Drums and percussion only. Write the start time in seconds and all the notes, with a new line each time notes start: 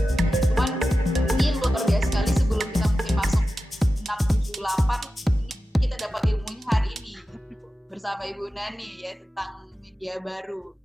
0.09 shaker
0.19 open hi-hat, high tom, percussion blips
0.33 kick, shaker
0.42 kick, shaker
0.57 cross-stick, high tom, shaker
0.67 open hi-hat
0.81 cross-stick, percussion blips, shaker
0.91 kick, open hi-hat, shaker
1.06 high tom, shaker
1.15 open hi-hat
1.29 cross-stick, shaker
1.39 kick, high tom, percussion blips, shaker
1.54 shaker
1.64 open hi-hat
1.78 shaker
1.88 kick, high tom, shaker
2.02 percussion blips, shaker
2.12 open hi-hat
2.27 high tom, shaker
2.36 kick, shaker
2.51 shaker
2.61 open hi-hat, percussion blips
2.75 open hi-hat, high tom, shaker
2.84 kick, open hi-hat, shaker
2.99 cross-stick, shaker
3.09 open hi-hat, high tom
3.23 percussion blips, shaker
3.32 kick, shaker
3.48 shaker
3.57 open hi-hat
3.72 shaker
3.81 kick, shaker
3.96 shaker
4.06 open hi-hat
4.19 kick, shaker
4.30 kick, shaker
4.44 shaker
4.54 open hi-hat
4.69 shaker
4.78 kick, open hi-hat, shaker
4.93 shaker
5.03 open hi-hat
5.17 shaker
5.27 kick
5.51 open hi-hat
5.75 kick
5.99 open hi-hat
6.23 kick
6.48 open hi-hat
6.62 open hi-hat
6.72 kick, open hi-hat
6.96 open hi-hat